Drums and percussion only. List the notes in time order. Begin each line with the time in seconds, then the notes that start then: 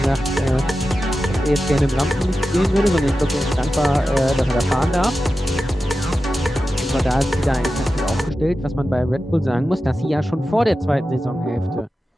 0.04 kick, closed hi-hat, shaker
0.15 closed hi-hat, shaker
0.26 open hi-hat, ride, shaker
0.37 cross-stick, closed hi-hat, shaker
0.47 kick, closed hi-hat, shaker
0.59 closed hi-hat, shaker
0.69 cross-stick, open hi-hat, ride, shaker
0.81 closed hi-hat, shaker
0.91 kick, closed hi-hat, shaker
1.02 closed hi-hat
1.13 open hi-hat, ride, shaker
1.24 cross-stick, closed hi-hat, shaker
1.34 kick, closed hi-hat, shaker
1.46 closed hi-hat, shaker
1.56 open hi-hat, ride, shaker
1.67 closed hi-hat, shaker
1.78 kick, closed hi-hat, shaker
1.89 closed hi-hat, shaker
2.00 open hi-hat, ride, shaker
2.11 cross-stick, closed hi-hat, shaker
2.21 kick, closed hi-hat, shaker
2.33 closed hi-hat, shaker
2.43 cross-stick, open hi-hat, ride, shaker
2.54 closed hi-hat, shaker
2.65 kick, closed hi-hat, shaker
2.76 closed hi-hat
2.86 open hi-hat, ride, shaker
2.98 cross-stick, closed hi-hat, shaker
3.08 kick, closed hi-hat, shaker
3.20 closed hi-hat, shaker
3.30 open hi-hat, ride, shaker
3.41 closed hi-hat, shaker
3.52 kick, closed hi-hat, shaker
3.63 closed hi-hat, shaker
3.73 open hi-hat, ride, shaker
3.85 cross-stick, closed hi-hat, shaker
3.95 kick, closed hi-hat, shaker
4.07 closed hi-hat, shaker
4.17 cross-stick, open hi-hat, ride, shaker
4.28 closed hi-hat, shaker
4.39 kick, closed hi-hat, shaker
4.50 closed hi-hat
4.60 open hi-hat, ride, shaker
4.72 cross-stick, closed hi-hat, shaker
4.82 kick, closed hi-hat, shaker
4.94 closed hi-hat, shaker
5.04 open hi-hat, ride, shaker
5.15 closed hi-hat, shaker
5.26 kick, closed hi-hat, shaker
5.37 closed hi-hat, shaker
5.47 open hi-hat, ride, shaker
5.59 cross-stick, closed hi-hat, shaker
5.69 kick, closed hi-hat, shaker
5.80 closed hi-hat, shaker
5.91 cross-stick, open hi-hat, ride, shaker
6.02 closed hi-hat, shaker
6.13 kick, closed hi-hat, shaker
6.24 closed hi-hat
6.34 open hi-hat, ride, shaker
6.46 cross-stick, closed hi-hat, shaker
6.56 kick, closed hi-hat, shaker
6.67 closed hi-hat, shaker
6.78 open hi-hat, ride, shaker
6.89 closed hi-hat, shaker
6.99 kick, closed hi-hat, shaker
7.11 closed hi-hat, shaker
7.21 open hi-hat, ride, shaker
7.33 cross-stick, closed hi-hat, shaker
7.43 kick, closed hi-hat, shaker
7.54 closed hi-hat, shaker
7.65 cross-stick, open hi-hat, ride, shaker
7.76 closed hi-hat, shaker
7.86 kick, closed hi-hat, shaker
7.98 closed hi-hat, shaker
8.08 open hi-hat, ride, shaker
8.20 cross-stick, closed hi-hat, shaker
8.30 crash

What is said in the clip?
sagt, äh, dass er jetzt gerne im Rampenlicht stehen würde, sondern ich glaube, der ist dankbar, äh, dass er da fahren darf. Und von daher sind die da eigentlich ganz gut aufgestellt. Was man bei Red Bull sagen muss, dass sie ja schon vor der zweiten Saisonhälfte